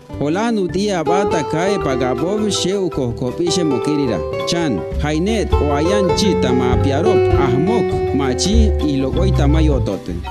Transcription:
0.09 0.65 D3 medium
0.09 1.27 D4 soft
0.69 1.25 D3 medium
1.07 1.30 G#4 medium
1.30 1.86 G2 medium
1.30 1.67 A4 medium
1.67 2.50 G4 medium
1.90 2.46 G2 medium
1.90 2.51 F4 medium
2.27 2.48 B3 soft
2.51 3.06 A2 medium
2.51 3.46 G4 soft
3.11 3.67 A2 medium
3.47 4.68 G4 medium
3.71 4.27 A2 medium
3.71 4.07 A4 medium
4.07 4.32 C5 medium
4.31 4.87 A2 medium
4.31 4.93 C#5 medium
4.69 4.90 G4 soft
4.90 5.50 D2 medium
4.90 5.47 D3 medium
5.28 6.48 F#4 soft
5.52 6.10 E2 medium
5.52 6.08 D3 medium
5.52 5.85 A4 medium
5.85 6.09 C5 medium
6.09 6.70 F#2 medium
6.09 6.68 D3 medium
6.09 6.49 A4 medium
6.48 7.06 F#4 soft
6.48 7.05 G#4 medium
6.72 7.31 G2 medium
6.72 7.28 D3 medium
6.72 7.36 C4 soft
7.06 7.66 F#4 medium
7.30 7.90 F#2 medium
7.30 7.88 D3 medium
7.30 7.68 F4 medium
7.67 7.91 F#4 medium
7.92 8.51 E2 medium
7.92 8.48 D3 medium
7.92 9.49 F#4 medium
8.30 9.13 C4 soft
8.53 9.11 D2 medium
8.53 9.08 D3 medium
9.12 9.71 C2 medium
9.12 9.68 D3 medium
9.12 9.75 C4 soft
9.49 9.88 A4 soft
9.72 9.88 A1 medium
9.72 9.88 D3 medium

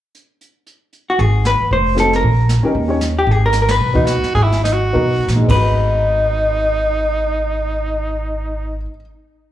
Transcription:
0.15 closed hi-hat soft
0.41 closed hi-hat soft
0.67 closed hi-hat soft
0.93 closed hi-hat soft
1.10 1.19 F#4 medium
1.19 1.57 G#1 medium
1.19 1.46 G#4 medium
1.19 brush sweep soft
1.19 kick soft
1.45 1.72 B4 medium
1.45 snare medium
1.45 hi-hat pedal medium
1.60 muted upright bass stroke soft
1.71 2.20 F1 medium
1.71 1.96 C5 medium
1.71 brush sweep soft
1.71 kick soft
1.95 2.22 C4 medium
1.95 2.22 D#4 soft
1.95 2.23 F#4 soft
1.95 2.23 A4 medium
1.95 snare soft
1.95 hi-hat pedal soft
2.00 2.14 A4 medium
2.13 2.88 A#4 medium
2.13 snare soft
2.23 2.61 A#1 medium
2.23 brush sweep soft
2.23 kick soft
2.49 snare medium
2.49 hi-hat pedal soft
2.63 2.73 C#4 medium
2.63 2.73 D#4 medium
2.63 2.74 G4 medium
2.63 2.74 A#4 medium
2.75 3.24 D#2 medium
2.75 brush sweep soft
2.75 kick soft
2.88 2.98 C#4 medium
2.88 2.99 D#4 medium
2.88 2.99 G4 medium
2.88 3.00 C#5 medium
3.01 snare medium
3.01 hi-hat pedal soft
3.19 3.31 G4 medium
3.27 3.76 G#1 medium
3.27 brush sweep soft
3.27 kick soft
3.31 3.44 G#4 medium
3.46 3.61 A#4 medium
3.52 snare medium
3.52 hi-hat pedal medium
3.62 3.69 A#4 medium
3.68 5.25 B4 medium
3.68 snare medium
3.68 ride medium
3.78 4.19 B1 medium
3.78 brush sweep soft
3.94 4.31 B3 medium
3.94 4.32 D#4 medium
3.94 4.07 D#4 medium
3.94 4.32 F#4 medium
3.94 4.32 B4 medium
3.94 kick soft
4.06 4.34 F#4 medium
4.06 snare medium
4.06 hi-hat pedal soft
4.23 muted upright bass stroke soft
4.23 snare soft
4.35 4.92 G#1 medium
4.35 4.45 G#4 loud
4.35 brush sweep soft
4.35 kick soft
4.43 4.63 E4 medium
4.52 snare soft
4.64 4.75 D#4 medium
4.64 snare medium
4.64 hi-hat pedal medium
4.73 5.38 F#4 medium
4.93 5.26 B1 medium
4.93 5.44 B3 medium
4.93 5.44 D#4 medium
4.93 5.44 F#4 medium
4.93 5.44 A#4 medium
4.93 brush sweep soft
4.93 kick soft
5.28 5.47 A#1 medium
5.28 snare soft
5.28 hi-hat pedal medium
5.36 8.75 G#2 medium
5.42 8.82 G#3 soft
5.48 8.85 G#1 medium
5.48 8.88 B3 medium
5.48 8.85 D#4 medium
5.48 8.87 B4 medium
5.48 kick soft
5.48 crash medium
5.54 8.94 F#4 medium
5.60 9.00 B4 medium

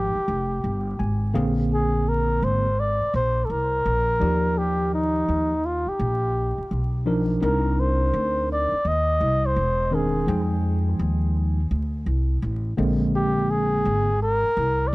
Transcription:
0.00 0.12 G#1 medium
0.00 0.16 F3 medium
0.00 0.17 G#3 medium
0.00 0.17 D#4 medium
0.00 0.17 G4 medium
0.00 1.36 G4 medium
0.15 muted upright bass stroke soft
0.28 0.62 F1 medium
0.64 0.97 G1 medium
0.99 1.33 G#1 medium
0.99 1.32 G#5 medium
1.34 2.38 A#1 medium
1.34 2.66 D3 medium
1.34 2.66 A#3 medium
1.34 2.67 C4 medium
1.34 2.67 G#4 medium
1.34 1.68 F5 medium
1.74 2.10 G#4 medium
2.09 2.45 A#4 loud
2.42 2.98 G#1 medium
2.42 2.81 C5 loud
2.80 3.14 D5 loud
3.01 muted upright bass stroke soft
3.14 3.47 A#1 medium
3.14 3.46 C5 loud
3.45 3.52 A4 medium
3.50 3.83 C2 medium
3.50 4.59 A#4 loud
3.85 4.19 A#1 medium
4.20 5.24 D#2 medium
4.20 5.52 F3 medium
4.20 5.52 D#4 medium
4.20 5.53 G4 medium
4.20 5.52 D5 medium
4.58 4.93 G4 medium
4.94 5.67 D#4 medium
5.28 5.84 D#2 medium
5.65 5.90 F4 medium
5.87 6.94 G4 medium
5.87 muted upright bass stroke soft
5.99 6.55 A#1 medium
6.58 muted upright bass stroke soft
6.71 7.39 B1 medium
7.06 7.39 F3 medium
7.06 7.39 D4 medium
7.06 7.39 D#4 medium
7.06 7.40 A#4 medium
7.41 8.10 C2 loud
7.41 8.74 C4 medium
7.41 8.74 D4 medium
7.41 8.73 D#4 medium
7.41 8.74 A#4 medium
7.41 7.81 A#4 medium
7.80 8.50 C5 loud
8.14 8.69 D2 medium
8.52 8.89 D5 loud
8.72 muted upright bass stroke soft
8.85 9.19 D#2 medium
8.85 9.47 D#5 loud
9.21 9.54 C2 medium
9.46 9.96 C5 loud
9.56 10.24 E1 medium
9.91 10.24 D#3 medium
9.91 10.25 C4 medium
9.91 10.25 D4 medium
9.91 10.65 G#4 medium
9.91 10.25 A#4 medium
10.27 10.96 F2 loud
10.27 11.59 F3 medium
10.27 11.59 G#3 medium
10.27 11.59 D#4 medium
10.27 11.60 G5 medium
10.99 11.67 D#2 medium
11.71 12.05 D2 medium
12.06 12.40 C2 medium
12.42 12.76 A1 medium
12.77 13.81 A#1 medium
12.77 14.09 D3 medium
12.77 14.10 G#3 loud
12.77 14.09 A#3 medium
12.77 14.10 C4 medium
13.15 13.52 G4 loud
13.51 14.21 G#4 loud
13.85 14.41 G#1 medium
14.22 14.89 A#4 loud
14.44 muted upright bass stroke soft
14.57 14.90 C2 medium
14.88 14.94 D5 medium

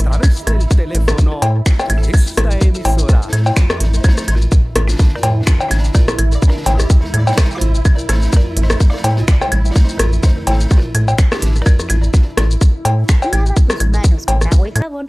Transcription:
0.00 0.18 A1 medium
0.00 4.03 E4 medium
0.13 shaker soft
0.23 kick loud
0.23 claves medium
0.23 shaker medium
0.37 shaker soft
0.47 0.66 A1 loud
0.47 cross-stick soft
0.47 closed hi-hat medium
0.47 claves medium
0.60 shaker soft
0.71 kick loud
0.71 shaker medium
0.95 1.14 A1 loud
0.95 closed hi-hat medium
1.08 cross-stick medium
1.08 shaker soft
1.18 kick loud
1.18 shaker medium
1.42 1.61 A2 medium
1.42 closed hi-hat medium
1.42 cowbell medium
1.66 finger snap loud
1.66 kick loud
1.66 shaker medium
1.79 cross-stick soft
1.79 cowbell medium
1.79 shaker soft
1.90 2.09 A1 medium
1.90 closed hi-hat medium
1.90 claves medium
2.03 shaker soft
2.14 kick loud
2.14 claves medium
2.14 shaker medium
2.27 shaker soft
2.37 2.56 A1 medium
2.37 cross-stick medium
2.37 closed hi-hat medium
2.37 claves medium
2.51 shaker soft
2.61 kick loud
2.61 shaker medium
2.75 shaker soft
2.85 3.04 A1 loud
2.85 closed hi-hat medium
2.85 cowbell medium
2.98 shaker soft
3.09 kick loud
3.09 cross-stick soft
3.09 shaker medium
3.22 shaker soft
3.33 3.52 A2 medium
3.33 closed hi-hat medium
3.33 claves medium
3.46 cowbell medium
3.46 shaker soft
3.57 finger snap loud
3.57 kick loud
3.57 shaker medium
3.70 cross-stick medium
3.70 shaker soft
3.80 3.99 A1 medium
3.80 closed hi-hat medium
3.94 shaker soft
4.04 14.82 E4 medium
4.04 kick loud
4.04 claves medium
4.04 shaker medium
4.17 cross-stick soft
4.17 shaker soft
4.28 4.47 A1 medium
4.28 closed hi-hat medium
4.28 claves medium
4.41 shaker soft
4.52 kick loud
4.52 shaker medium
4.76 4.95 A1 loud
4.76 cross-stick medium
4.76 closed hi-hat medium
4.89 shaker soft
4.99 kick loud
4.99 shaker medium
5.23 5.42 A2 medium
5.23 closed hi-hat medium
5.23 cowbell loud
5.47 finger snap loud
5.47 kick loud
5.47 cross-stick soft
5.47 shaker medium
5.60 cowbell loud
5.60 shaker soft
5.71 5.90 A1 medium
5.71 closed hi-hat loud
5.71 claves medium
5.84 shaker soft
5.95 kick loud
5.95 shaker medium
6.08 cross-stick medium
6.08 shaker soft
6.18 6.37 A1 loud
6.18 closed hi-hat loud
6.18 claves medium
6.32 shaker soft
6.42 kick loud
6.42 shaker medium
6.66 6.85 A1 loud
6.66 closed hi-hat loud
6.66 cowbell medium
6.79 cross-stick soft
6.79 shaker soft
6.90 kick loud
6.90 shaker medium
7.14 7.33 A2 medium
7.14 closed hi-hat loud
7.14 claves medium
7.27 cowbell medium
7.27 shaker soft
7.38 finger snap loud
7.38 kick loud
7.38 cross-stick medium
7.38 shaker medium
7.51 shaker soft
7.61 7.80 A1 medium
7.61 closed hi-hat loud
7.75 shaker soft
7.85 kick loud
7.85 claves medium
7.85 shaker medium
7.99 shaker soft
8.09 8.28 A1 loud
8.09 cross-stick soft
8.09 closed hi-hat loud
8.09 claves medium
8.22 shaker soft
8.33 kick loud
8.33 shaker medium
8.57 8.76 A1 loud
8.57 closed hi-hat loud
8.70 cross-stick medium
8.70 shaker soft
8.80 kick loud
8.80 shaker medium
9.04 9.23 A2 loud
9.04 closed hi-hat loud
9.04 cowbell loud
9.28 finger snap loud
9.28 kick loud
9.28 shaker medium
9.41 cross-stick soft
9.41 cowbell loud
9.41 shaker soft
9.52 9.71 A1 medium
9.52 closed hi-hat loud
9.52 claves medium
9.65 shaker soft
9.76 kick loud
9.76 shaker medium
9.89 shaker soft
9.99 10.18 A1 loud
9.99 cross-stick medium
9.99 closed hi-hat loud
9.99 claves medium
10.13 shaker soft
10.23 kick loud
10.23 shaker medium
10.47 10.66 A1 loud
10.47 closed hi-hat loud
10.47 cowbell medium
10.60 shaker soft
10.71 kick loud
10.71 cross-stick soft
10.71 shaker medium
10.95 11.14 A2 medium
10.95 closed hi-hat medium
10.95 claves medium
11.08 cowbell medium
11.08 shaker soft
11.18 finger snap loud
11.18 kick loud
11.18 shaker medium
11.32 cross-stick medium
11.32 shaker soft
11.42 11.61 A1 medium
11.42 closed hi-hat loud
11.56 shaker soft
11.66 kick loud
11.66 claves medium
11.66 shaker medium
11.79 cross-stick soft
11.79 shaker soft
11.90 12.09 A1 loud
11.90 closed hi-hat medium
11.90 claves medium
12.03 shaker soft
12.14 kick loud
12.14 shaker medium
12.37 12.56 A1 loud
12.37 cross-stick medium
12.37 closed hi-hat loud
12.51 shaker soft
12.61 kick loud
12.61 shaker medium
12.85 13.04 A2 medium
12.85 closed hi-hat medium
12.85 cowbell medium
13.09 finger snap loud
13.09 kick loud
13.09 cross-stick soft
13.09 shaker medium
13.22 cowbell medium
13.22 shaker soft
13.33 13.52 A1 medium
13.33 closed hi-hat medium
13.33 claves medium
13.46 shaker soft
13.57 kick loud
13.57 shaker medium
13.70 cross-stick medium
13.70 shaker soft
13.80 13.99 A1 loud
13.80 closed hi-hat medium
13.80 claves medium
13.94 shaker soft
14.04 kick loud
14.04 shaker medium
14.28 14.47 A1 loud
14.28 closed hi-hat medium
14.28 cowbell medium
14.41 cross-stick soft
14.41 shaker soft
14.52 kick loud
14.52 shaker medium
14.76 14.82 A2 loud
14.76 closed hi-hat medium
14.76 claves medium

